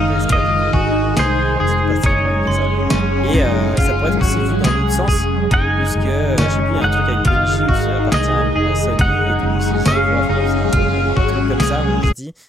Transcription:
0.00 0.24 F#1 medium
0.00 2.00 D#3 medium
0.00 2.00 G#3 medium
0.00 0.30 D#4 medium
0.00 2.00 D#4 medium
0.00 0.32 F5 medium
0.29 0.68 F#1 medium
0.29 0.73 F4 medium
0.29 1.14 D#5 medium
0.29 kick medium
0.29 closed hi-hat medium
0.73 1.12 G#1 medium
0.73 1.16 F#4 medium
0.73 2.43 G#5 medium
0.73 kick medium
1.17 1.55 C2 medium
1.17 1.59 G#4 medium
1.17 2.06 C5 medium
1.17 snare loud
1.17 closed hi-hat medium
1.17 tambourine medium
1.60 1.99 F1 medium
1.60 2.04 G#4 medium
2.03 2.42 F#1 medium
2.03 5.48 F#3 medium
2.03 5.48 G#3 medium
2.03 5.48 C#4 medium
2.03 2.90 D#4 medium
2.03 5.48 G#4 medium
2.03 3.75 C#5 medium
2.03 kick loud
2.03 closed hi-hat medium
2.47 2.85 F#1 medium
2.47 5.69 C6 medium
2.90 3.29 F#1 medium
2.90 3.34 C#4 medium
2.90 snare loud
2.90 closed hi-hat medium
2.90 tambourine medium
3.34 3.72 F#1 medium
3.34 3.78 D#4 medium
3.34 kick medium
3.77 4.16 F#1 medium
3.77 4.21 F4 medium
3.77 kick medium
3.77 closed hi-hat medium
4.21 4.59 G#1 medium
4.21 4.64 F#4 medium
4.21 kick medium
4.64 5.03 C2 medium
4.64 5.07 G#4 medium
4.64 snare loud
4.64 closed hi-hat medium
4.64 tambourine medium
5.08 5.46 F1 medium
5.08 5.51 G#4 medium
5.08 kick medium
5.51 5.90 F#1 loud
5.51 8.96 D#3 medium
5.51 12.13 G#3 medium
5.51 8.95 D#4 medium
5.51 6.38 D#4 medium
5.51 6.84 G#5 loud
5.51 kick loud
5.51 closed hi-hat medium
5.95 6.33 F#1 medium
6.38 6.76 F#1 loud
6.38 6.81 C#4 medium
6.38 snare loud
6.38 closed hi-hat medium
6.38 tambourine medium
6.81 7.20 F#1 medium
6.81 7.25 D#4 medium
6.81 7.27 F#5 medium
6.81 9.38 D#6 medium
7.25 7.64 F#1 medium
7.25 7.68 F4 medium
7.25 8.16 F5 medium
7.25 kick medium
7.25 closed hi-hat medium
7.68 8.07 G#1 medium
7.68 8.11 F#4 medium
7.68 kick medium
8.12 8.50 C2 medium
8.12 8.54 G#4 medium
8.12 9.01 D#5 medium
8.12 snare loud
8.12 closed hi-hat medium
8.12 tambourine medium
8.55 8.94 F1 medium
8.55 8.99 G#4 medium
8.99 9.37 F#1 loud
8.99 12.13 F#3 medium
8.99 12.13 C#4 medium
8.99 9.85 D#4 medium
8.99 12.13 G#4 medium
8.99 9.87 F#5 loud
8.99 kick loud
8.99 closed hi-hat medium
9.42 9.81 F#1 loud
9.85 10.24 F#1 loud
9.85 10.29 C#4 medium
9.85 11.13 F5 medium
9.85 snare loud
9.85 closed hi-hat medium
9.85 tambourine medium
10.29 10.68 F#1 medium
10.29 10.73 D#4 medium
10.73 11.11 F#1 loud
10.73 11.16 F4 medium
10.73 12.13 F6 medium
10.73 kick medium
10.73 closed hi-hat medium
11.16 11.55 G#1 medium
11.16 11.59 F#4 medium
11.16 kick medium
11.59 11.98 C2 medium
11.59 12.02 G#4 medium
11.59 snare loud
11.59 closed hi-hat medium
11.59 tambourine medium
12.03 12.13 F1 medium
12.03 12.13 G#4 medium
12.03 kick medium

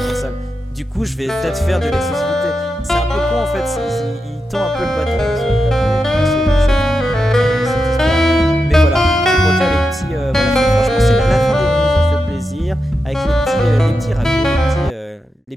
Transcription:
0.00 0.91 G1 medium
0.00 0.20 B3 medium
0.95 1.56 C2 medium
1.29 1.50 A3 medium
1.48 1.80 G3 medium
1.60 1.90 E2 medium
1.81 1.91 A#3 medium
1.92 2.74 F2 medium
1.92 2.14 C4 medium
2.12 2.78 D4 medium
2.78 2.89 B1 medium
2.89 3.83 A#1 medium
2.89 2.99 F4 medium
3.10 3.57 D4 medium
3.56 3.79 C4 medium
3.77 4.09 A#3 medium
3.87 4.80 A#1 medium
4.54 4.76 D4 medium
4.75 5.05 C4 medium
4.84 5.15 D#2 medium
5.06 5.17 A#3 medium
5.17 5.48 C2 medium
5.17 5.39 G#3 medium
5.37 5.70 A#3 medium
5.49 5.81 A#1 medium
5.71 6.00 C4 medium
5.81 6.13 G#1 medium
6.04 6.50 D#4 medium
6.14 6.33 F#1 medium
6.34 muted upright bass stroke soft
6.46 6.77 F1 medium
6.46 6.68 D4 medium
6.68 7.02 C#4 medium
6.78 7.09 G1 medium
7.01 7.15 B3 medium
7.10 7.42 A1 medium
7.10 7.33 A3 medium
7.33 7.68 B3 medium
7.42 7.74 B1 medium
7.66 7.97 C4 medium
7.75 8.06 C2 medium
7.99 8.58 E4 loud
8.07 8.39 E2 medium
8.39 8.70 D2 medium
8.71 8.84 D#2 medium
8.71 8.83 D#4 medium
8.82 8.93 B1 soft
8.94 9.04 A#1 medium
8.94 9.24 F4 loud
9.04 9.36 F2 medium
9.26 9.56 F#4 loud
9.37 9.69 F#2 medium
9.60 9.93 C#4 medium
9.69 10.01 D#2 medium
10.01 10.33 C2 medium
10.33 10.65 G1 medium
10.33 10.53 C#4 medium
10.55 10.90 C4 medium
10.66 10.85 G#1 medium
10.86 11.21 A#3 medium
10.86 muted upright bass stroke soft
10.98 11.09 A#1 medium
11.09 11.19 G#1 medium
11.20 11.30 G1 medium
11.20 11.54 C4 loud
11.30 11.62 C2 medium
11.53 12.29 D4 loud
11.63 11.95 D2 medium
11.95 12.27 E2 medium
12.27 12.59 F#2 medium
12.59 12.91 D2 medium
12.92 13.24 C2 medium
13.14 13.28 C#4 medium
13.25 13.44 A#1 medium
13.25 13.46 D4 medium
13.45 13.61 C4 medium
13.45 muted upright bass stroke soft
13.57 13.89 A1 medium
13.57 13.79 B3 medium
13.79 13.86 E3 medium
13.89 14.00 B1 medium
14.00 14.10 A1 soft
14.11 14.21 G1 medium
14.22 14.53 C#2 medium
14.22 14.43 E4 medium
14.44 14.58 C#4 medium
14.54 14.85 D2 medium
14.54 14.75 C4 medium
14.75 14.90 F3 medium
14.86 14.90 D#2 medium

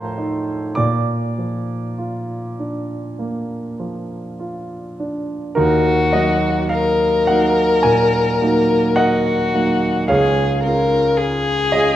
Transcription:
0.00 0.74 A2 medium
0.00 0.81 F3 medium
0.00 0.53 F4 medium
0.00 0.81 A4 medium
0.00 0.81 A#4 medium
0.00 0.73 C5 medium
0.00 0.80 A5 medium
0.00 0.80 A#5 loud
0.00 0.76 C6 medium
0.18 0.78 D#4 soft
0.75 3.16 A#2 medium
0.75 4.36 D5 medium
0.75 4.39 D6 medium
1.38 2.35 F3 soft
1.98 2.96 F4 soft
2.59 3.56 D4 soft
3.19 4.16 A#3 soft
3.80 4.75 F3 soft
4.39 5.34 F4 soft
5.00 5.57 D4 soft
5.55 6.12 D#2 medium
5.55 6.09 D#4 medium
5.55 6.09 F#4 medium
5.55 6.68 F#4 medium
5.55 6.13 A#4 medium
6.13 7.24 F#3 soft
6.13 7.24 A#3 soft
6.13 7.24 D#4 soft
6.13 6.70 D#5 medium
6.69 8.98 A#4 medium
6.69 7.27 F5 medium
7.27 7.80 F#3 soft
7.27 7.80 A#3 soft
7.27 7.81 D#4 medium
7.27 7.83 F#5 medium
7.83 8.38 A#2 medium
7.83 8.95 G#5 medium
8.41 9.49 F#3 soft
8.41 9.49 A#3 soft
8.41 9.49 D#4 soft
8.96 10.09 F#4 medium
8.96 10.05 A#4 medium
8.96 10.05 D#5 medium
8.96 10.08 F#5 loud
9.54 10.05 F#3 soft
9.54 10.05 A#3 soft
9.54 10.05 D#4 soft
10.08 10.63 C#2 medium
10.08 11.69 G#4 medium
10.08 10.62 G#4 medium
10.08 11.69 C#5 medium
10.08 11.73 F5 loud
10.63 11.70 G#3 soft
10.63 11.70 C#4 soft
10.63 11.70 F4 soft
10.63 11.19 A#4 medium
11.17 11.95 G#4 medium
11.72 11.95 G#3 soft
11.72 11.95 C#4 soft
11.72 11.95 F4 medium
11.72 11.95 D#5 medium

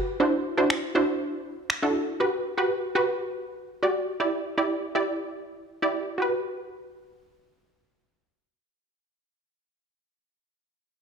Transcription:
0.00 0.14 F#4 medium
0.00 0.14 G4 medium
0.00 0.14 B4 medium
0.20 0.51 D4 medium
0.20 0.51 E4 medium
0.20 0.52 F#4 medium
0.20 0.52 C5 medium
0.57 0.89 D4 medium
0.57 0.89 E4 medium
0.57 0.89 F#4 medium
0.57 0.89 C5 loud
0.70 finger snap loud
0.95 1.68 D4 medium
0.95 1.68 E4 medium
0.95 1.68 F#4 medium
0.95 1.68 C5 loud
1.70 finger snap loud
1.82 2.14 D4 medium
1.82 2.14 E4 medium
1.82 2.14 F#4 medium
1.82 2.14 A4 loud
2.20 2.51 F#4 medium
2.20 2.52 G4 medium
2.20 2.52 B4 loud
2.58 2.89 F#4 medium
2.58 2.89 G4 medium
2.58 2.89 B4 loud
2.95 3.68 F#4 medium
2.95 3.68 G4 medium
2.95 3.69 B4 loud
3.83 4.14 F#4 medium
3.83 4.14 G4 medium
3.83 4.14 D5 loud
4.20 4.51 E4 medium
4.20 4.52 G4 medium
4.20 4.52 D5 medium
4.58 4.89 E4 medium
4.58 4.89 G4 medium
4.58 4.89 D5 medium
4.95 5.68 E4 medium
4.95 5.68 G4 medium
4.95 5.69 D5 loud
5.82 6.14 E4 medium
5.82 6.14 G4 medium
5.82 6.14 D5 medium
6.18 9.46 F#4 medium
6.18 9.48 G4 medium
6.18 9.50 B4 medium

